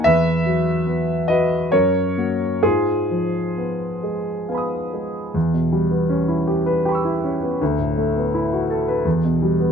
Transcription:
<<
  \new Staff \with { instrumentName = "Grand piano" } { \time 3/4 \key gis \dorian \tempo 4 = 78 <b' e''>4. <b' dis''>8 <ais' cis''>4 | <eis' gis'>2 <eis'' gis'' b'' dis'''>4 | \key e \dorian r2 <g'' b'' cis''' e'''>4 | r2. | }
  \new Staff \with { instrumentName = "Grand piano" } { \time 3/4 \key gis \dorian e,8 fis8 b8 fis'8 fis,8 <ais fis'>8 | gis,8 eis8 b8 gis8 b8 gis8 | \key e \dorian e,16 b,16 g16 b16 cis'16 e'16 g'16 b'16 g'16 e'16 cis'16 b16 | d,16 a,16 a16 b16 e'16 fis'16 a'16 b'16 e,16 b,16 g16 b16 | }
>>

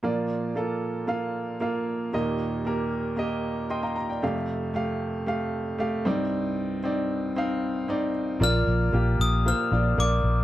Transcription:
<<
  \new Staff \with { instrumentName = "Glockenspiel" } { \time 4/4 \key bes \major \tempo 4 = 115 r1 | r1 | r1 | r1 |
f'''4. ees'''8 f'''4 d'''4 | }
  \new Staff \with { instrumentName = "Grand piano" } { \time 4/4 \key bes \major << { r1 | r2. <ees'' g'' c'''>16 <f'' bes''>16 bes''16 <d'' g''>16~ | <d'' g''>16 r2. r8. | r1 |
r1 | } \\ { <bes f' d''>4 <bes f' a'>4 <bes f' f''>4 <bes f' f''>4 | <bes g' ees''>4 <bes g' bes'>4 <bes g' ees''>4 r4 | <a g' f''>4 <a g' f''>4 <a g' f''>4 <a g' f''>8 <c' ees' d''>8~ | <c' ees' d''>4 <c' ees' d''>4 <c' ees' f''>4 <c' ees' d''>4 |
<bes f' d''>4 <bes f' g'>4 <bes f' c''>8 <bes f' d''>8 <bes f' d''>4 | } >> }
  \new Staff \with { instrumentName = "Grand piano" } { \clef bass \time 4/4 \key bes \major <bes, f>1 | <ees, bes,>1 | <f, c>2.~ <f, c>8 <c, g,>8~ | <c, g,>2.~ <c, g,>8 r8 |
<bes, f>4. r2 r8 | }
  \new Staff \with { instrumentName = "Fingered electric bass" } { \clef bass \time 4/4 \key bes \major r1 | r1 | r1 | r1 |
bes,,8 bes,,8 bes,,8 bes,,8. r16 bes,,8 bes,,8 bes,,8 | }
>>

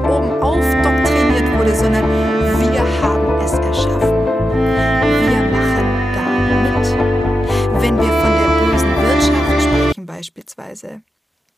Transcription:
<<
  \new Staff \with { instrumentName = "String section" } { \time 4/4 \key d \dorian \tempo 4 = 121 r1 | r1 | r1 | r1 |
<f e'' d'''>1 | }
  \new Staff \with { instrumentName = "Upright piano" } { \time 4/4 \key d \dorian <d' e' f' a'>8 <d' e' f' a'>8 <d' e' f' a'>8 <d' e' f' a'>8 <d' e' f' a'>8 <d' e' f' a'>8 <d' e' f' a'>8 <d' e' f' a'>8 | <d' e' f' a'>8 <d' e' f' a'>8 <d' e' f' a'>8 <d' e' f' b'>8 <d' e' f' a'>8 <d' e' f' b'>8 <d' e' f' c''>8 <d' e' f' c''>8 | <a c' e' a'>8 <a c' e' c''>8 <a c' e' a'>8 <a c' e' a'>8 <a c' e' a'>8 <a c' e' a'>8 <a c' e' g'>8 <b d' f' g'>8~ | <b d' f' g'>8 <b d' f' g'>8 <b d' f' g'>8 <b d' f' a'>8 <b d' f' a'>8 <b d' f' a'>8 <b d' f' g'>8 <b d' f' g'>8 |
<d' e' f' a'>8 <d' e' f' a'>8 <d' e' f' a'>8 <d' e' f' a'>8 <d' e' f' g'>8 <d' e' f' g'>8 <d' e' f' g'>8 <d' e' f' a'>8 | }
  \new Staff \with { instrumentName = "Upright piano" } { \clef bass \time 4/4 \key d \dorian d4. r2 r8 | d4. r2 r8 | a,4. r2 g,8~ | g,4 r2. |
d4. r2 r8 | }
  \new Staff \with { instrumentName = "Cello" } { \time 4/4 \key d \dorian r4 c'4 d'8 b8 a8 a8~ | a2~ a8 r4. | r4 c'4 d'8 c'8 c'8 b8~ | b2. r4 |
e'4. c'8 d'4 d'4 | }
  \new Staff \with { instrumentName = "Fingered electric bass" } { \clef bass \time 4/4 \key d \dorian d,8 r16 d,16 d,8 d,8 d,8 d,8 d,8 c,8 | d,8 r16 d,16 d,8 d,8 d,8 d,8 d,8 g,,8 | a,,8 r16 a,,16 a,,8 a,,8 a,,8 a,,8 a,,8 g,,8~ | g,,8 r16 g,,16 g,,8 g,,8 g,,8 g,,8 g,,8 c,8 |
d,8 d,8 d,8 d,8 d,8 d,8 d,8 c,8 | }
>>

